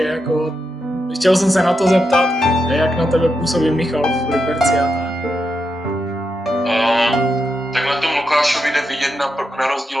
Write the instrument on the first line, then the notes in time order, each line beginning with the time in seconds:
grand piano
Already playing: D2 B3 G4 C5 D5
0.26 D3
0.81 B3
1.36 G4
1.59 E5
1.87 B3 F5
2.13 G5
2.42 E1 E2 A5
2.99 C4
3.53 G4
4.04 C4 G5
4.31 E5
4.61 F5
4.65 F2
5.24 C4 A4
5.85 G2
6.46 B3 G4 D5
7.06 C2
7.12 C3 C4 G4 F5
8.53 E5